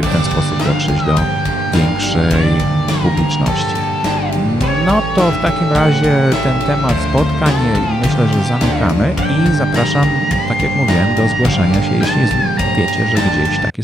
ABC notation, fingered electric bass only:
X:1
M:4/4
L:1/8
Q:1/4=105
K:Gm
V:1 name="Fingered electric bass" clef=bass
G,,,4 G,,2 G,,,2 | G,,,4 G,,2 G,,,2 | A,,,4 A,,2 A,,,2 | D,,4 D,2 D,,2 |
G,,,4 G,,2 G,,,2 | G,,,4 G,,2 G,,,2 |]